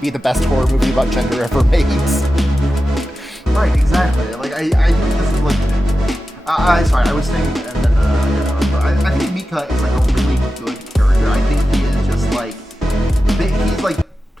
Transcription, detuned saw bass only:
X:1
M:4/4
L:1/16
Q:"Swing 16ths" 1/4=154
K:E
V:1 name="Detuned saw bass" clef=bass
z3 E,,,3 E,,,4- E,,, E,,, z3 E,,, | C,,3 C,,3 C,,8 z2 | z3 B,,,3 B,,,4- B,,, z4 z | F,,,3 F,,,3 F,,,8 z2 |
z3 E,,,3 E,,,4- E,,, E,,, z3 E,,, | C,,3 C,,3 C,,8 z2 | z3 B,,,3 B,,,4- B,,, z4 z | F,,,3 F,,,3 F,,,8 z2 |
z3 E,,,3 E,,,4- E,,, E,,, z3 E,, |]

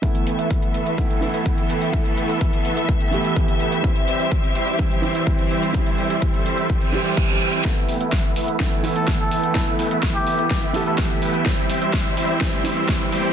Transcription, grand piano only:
X:1
M:4/4
L:1/8
Q:1/4=126
K:Ephr
V:1 name="Grand piano"
[E,A,B,E]4 [E,A,B,E] [E,A,B,E]3 | [E,A,B,E]4- [E,A,B,E] [E,A,B,G]3 | [E,G,CE]4 [E,G,CE] [E,G,CE]3 | [E,G,CE]4- [E,G,CE] [E,G,CG]3 |
[E,A,B,E]4 [E,A,B,E] [E,A,B,E]3 | [E,A,B,E]4- [E,A,B,E] [E,A,B,G]3 | [E,G,CE]4 [E,G,CE] [E,G,CE]3 |]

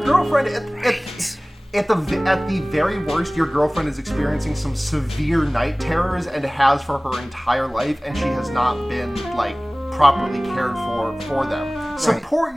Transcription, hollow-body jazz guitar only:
X:1
M:4/4
L:1/8
Q:"Swing" 1/4=59
K:Ab
V:1 name="Hollow-body jazz guitar"
[A,DE]4 [G,^C]4 | [A,CGB]3 [CGB]4- [CGB] | [=D,A,CF]4 [G,=B,FA]4 |]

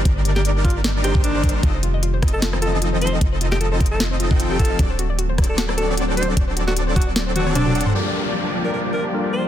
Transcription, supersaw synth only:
X:1
M:4/4
L:1/16
Q:"Swing 16ths" 1/4=152
K:Gm
V:1 name="Supersaw synth"
[G,DEBd]6 [G,DEBd]4 [G,DEBc]3 [G,DEBc]3 | [F,CEAe] z4 z [F,CEAe]4- [F,CEAe] [F,CEAe]4- [F,CEAe]- | [F,CEAe]6 [F,CEAe]4- [F,CEAe] [F,CEAg]3 [F,CEAf]2 | [^F,CDAd] z4 z [F,CDAd]4- [F,CDAd] [F,CDAd]4- [F,CDAd]- |
[^F,CDAd]6 [F,CDAd]4- [F,CDAd] [F,CDAd]3 [F,CDA^f]2 | [F,B,DGd]16 |]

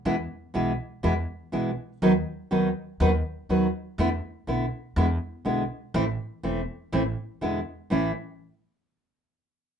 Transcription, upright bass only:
X:1
M:4/4
L:1/8
Q:1/4=122
K:Am
V:1 name="Upright bass" clef=bass
E,, z B,,, z E,, z B,,, z | ^D,, z D,, z D,, z D,, z | E,, z B,,, z E,, z B,,, z | A,,, z E,,, z A,,, z E,, z |
A,,, z6 z |]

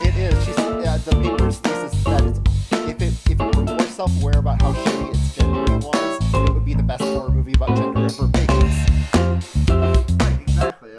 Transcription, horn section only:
X:1
M:4/4
L:1/16
Q:1/4=112
K:Gmix
V:1 name="Horn section"
z2 [F,D_B] [_B,Ad]3 z3 [F,DA] [CAc] z [F,DB]2 z2 | z16 | z2 [E,^CG] [G,E^B]3 z3 [E,CA] [G,EB] z [G,E^c]2 z2 | z16 |
z16 |]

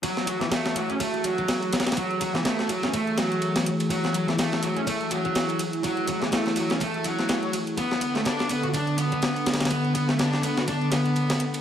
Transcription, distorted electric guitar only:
X:1
M:4/4
L:1/16
Q:"Swing 16ths" 1/4=124
K:F#m
V:1 name="Distorted electric guitar"
F,2 F, E, A,2 F, C A,2 F,4 z2 | F,2 F, E, A,2 F, C A,2 F,4 z2 | F,2 F, E, A,2 F, C A,2 F,4 z2 | F,2 F, E, A,2 F, C A,2 F,4 z2 |
B,2 B, A, D2 B, F D2 B,4 z2 | B,2 B, A, D2 B, F D2 B,4 z2 |]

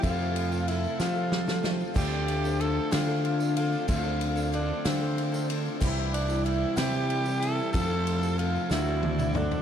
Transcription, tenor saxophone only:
X:1
M:6/8
L:1/8
Q:3/8=62
K:Dm
V:1 name="Tenor saxophone"
F2 E F2 z | G2 A F2 F | F2 D C2 z | z D E G2 A |
A2 F E2 D |]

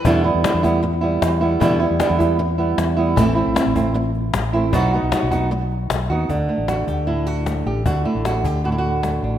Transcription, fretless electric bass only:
X:1
M:4/4
L:1/16
Q:1/4=154
K:Em
V:1 name="Fretless electric bass" clef=bass
E,,3 E,, z E,,6- E,, E,,4 | E,,3 E,, z E,,6- E,, E,,4 | A,,,3 A,,, z A,,,6- A,,, A,,,4 | B,,,3 B,,, z B,,,6- B,,, B,,,2 ^D,,2 |
D,,2 z A,,,3 D,,8 A,,,2 | D,,2 z A,,,3 D,,8 A,,,2 |]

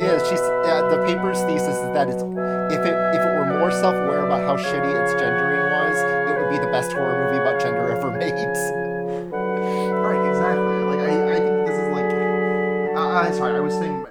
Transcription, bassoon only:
X:1
M:4/4
L:1/8
Q:1/4=51
K:Dlyd
V:1 name="Bassoon" clef=bass
B,,2 B,,2 B,,2 B,,2 | C,2 C,2 C,2 C,2 | D,8 |]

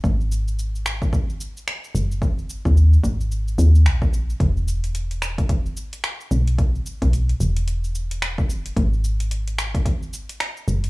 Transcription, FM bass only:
X:1
M:4/4
L:1/16
Q:"Swing 16ths" 1/4=110
K:G#m
V:1 name="FM bass" clef=bass
G,,,8- G,,, z4 z F,,,2- | F,,, z2 D,,2 z G,,,4 D,,2 A,,,3 z | E,,,8- E,,, z4 z B,,,2- | B,,, z2 B,,,2 z E,,,8- E,,, z |
G,,,8- G,,, z4 z F,,,2 |]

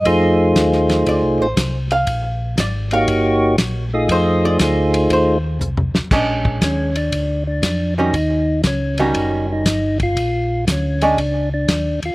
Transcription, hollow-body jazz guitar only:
X:1
M:4/4
L:1/8
Q:"Swing" 1/4=119
K:Bbmix
V:1 name="Hollow-body jazz guitar"
z4 d c2 f- | f2 d f z4 | c d3 c2 z2 | [A,^CD]3 z4 [E,G,C_G] |
z3 [E,G,_D^F]3 z2 | z3 [A,^CD] z4 |]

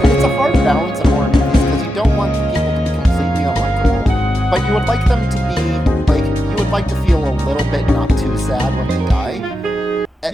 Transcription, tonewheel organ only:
X:1
M:4/4
L:1/8
Q:"Swing" 1/4=119
K:Db
V:1 name="Tonewheel organ"
[F,A,DA]8 | [F,B,DA]8 | [G,B,CEA]8 | [=G,DEB]8 |
[G,CEA]4 z4 |]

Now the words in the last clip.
it's a hard balance in horror movies because you don't want the people to be completely unlikable, but you would like them to be like you would like to feel a little bit not too sad when they die. A-